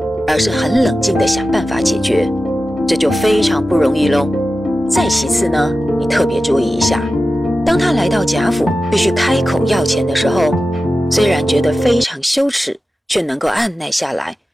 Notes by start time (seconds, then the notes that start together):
Already playing: D2 A4 F5
0.00 C5
0.18 A4
0.37 A2
0.52 C4 C5
0.69 F5
0.83 A2 A4
1.01 C5
1.15 C2 G5
1.49 C4 E4
1.81 G2 C5
2.13 C4 A#4
2.45 C5
2.77 C4 E4
3.09 C2 G5
3.39 G2 E4
3.70 C4 C5
4.01 G2 A#4
4.33 C5
4.65 C4 E4
4.96 D2 A#5
5.27 A#3 F4
5.56 D3 A#4
5.88 A#3 A4
6.19 A#4
6.51 A#3 F4
6.81 D2 A#5
7.13 D3 F4
7.44 A#3 A#4
7.75 D3 A4
8.05 A#4
8.35 A#3 F4
8.67 F2 A5
8.97 A3 F4
9.29 C3 C5
9.60 A3 A#4
9.91 C5
10.21 A3 F4
10.52 F2 A5
10.83 C3 F4
11.16 A3 C5
11.48 C3 A#4
11.79 C5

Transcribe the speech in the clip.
而是很冷静的想办法解决，这就非常不容易喽。再其次呢，你特别注意一下，当他来到贾府必须开口要钱的时候，虽然觉得非常羞耻，却能够按耐下来，